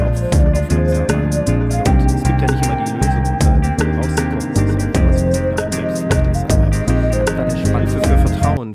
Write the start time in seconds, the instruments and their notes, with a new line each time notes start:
Already playing: picked electric bass A#1, clean electric guitar F3 G#3 D4 F4, reed electric piano C4 D4 F4 G#4, soft synth lead D5
0.17 soft synth lead C5, shaker
0.32 picked electric bass D2, soft synth lead D5, kick, closed hi-hat, shaker
0.53 clean electric guitar G#3 D4 F4, shaker
0.69 picked electric bass D#2, clean electric guitar F3 G#3 D4 F4, reed electric piano C4 D4 F4 G#4, soft synth lead C5, closed hi-hat, shaker
0.92 clean electric guitar G#3 D4 F4, shaker
1.08 picked electric bass D2, clean electric guitar A#2 F3 G#3 D4 F4, soft synth lead D5, cross-stick, closed hi-hat, shaker
1.32 shaker
1.46 picked electric bass A#1, clean electric guitar F3 G#3 D4 F4, reed electric piano C4 D4 F4 G#4, closed hi-hat, shaker
1.70 clean electric guitar G#3 D4 F4, soft synth lead F5, shaker
1.85 picked electric bass C2, clean electric guitar C3 D#3 A#3 C4 G4, reed electric piano A#3 D4 D#4 G4, soft synth lead G5, kick, closed hi-hat, shaker
2.08 shaker
2.23 picked electric bass C2, clean electric guitar D#3 A#3 C4 G4, closed hi-hat, shaker
2.48 cross-stick, shaker
2.62 clean electric guitar C3 D#3 A#3 C4 G4, closed hi-hat, shaker
2.86 shaker
3.01 picked electric bass C2, clean electric guitar D#3 A#3 C4 G4, closed hi-hat, shaker
3.25 shaker
3.40 picked electric bass D2, kick, closed hi-hat, shaker
3.62 clean electric guitar A#3 C4 G4, shaker
3.77 picked electric bass D#2, clean electric guitar D#3 A#3 C4 G4, reed electric piano A#3 D4 D#4 G4, cross-stick, closed hi-hat, shaker
4.01 clean electric guitar A#3 C4 G4, shaker
4.17 clean electric guitar C3 D#3 A#3 C4 G4, cross-stick, closed hi-hat, shaker
4.40 shaker
4.55 picked electric bass G1, clean electric guitar D#3 A#3 C4 G4, reed electric piano A#3 D4 D#4 G4, closed hi-hat, shaker
4.78 clean electric guitar A#3 C4 G4, shaker
4.93 picked electric bass F1, clean electric guitar F2 C3 D#3 G#3 C4 G4, reed electric piano G#3 C4 D#4 G4, soft synth lead C5, kick, closed hi-hat, shaker
5.18 shaker
5.33 clean electric guitar D#3 G#3 C4 G4, closed hi-hat, shaker
5.57 soft synth lead D#5, cross-stick, shaker
5.71 clean electric guitar F2 C3 D#3 G#3 C4 G4, soft synth lead D#5, closed hi-hat, shaker
5.95 shaker
6.10 picked electric bass F1, clean electric guitar D#3 G#3 C4 G4, kick, cross-stick, closed hi-hat, shaker
6.34 soft synth lead F5, shaker
6.50 picked electric bass G#1, soft synth lead D#5, kick, closed hi-hat, shaker
6.72 clean electric guitar D#3 G#3 C4 G4, shaker
6.86 picked electric bass A#1, clean electric guitar D#3 G#3 C4 G4, reed electric piano G#3 C4 D#4 F4, closed hi-hat, shaker
7.10 clean electric guitar D#3 G#3 C4 G4, soft synth lead C5, shaker
7.26 picked electric bass G#1, clean electric guitar F2 C3 D#3 G#3 C4 G4, soft synth lead D#5, cross-stick, closed hi-hat, shaker
7.50 shaker
7.64 picked electric bass G1, clean electric guitar D#3 G#3 C4 G4, reed electric piano G#3 C4 D#4 G4, closed hi-hat, shaker
7.87 clean electric guitar D#3 G#3 C4 G4, shaker
8.02 picked electric bass F1, clean electric guitar F2 C3 D#3 G#3 C4 G4, reed electric piano G#3 C4 D#4 G4, soft synth lead F5, kick, closed hi-hat, shaker
8.27 shaker
8.41 picked electric bass F1, clean electric guitar D#3 G#3 C4 G4, closed hi-hat, shaker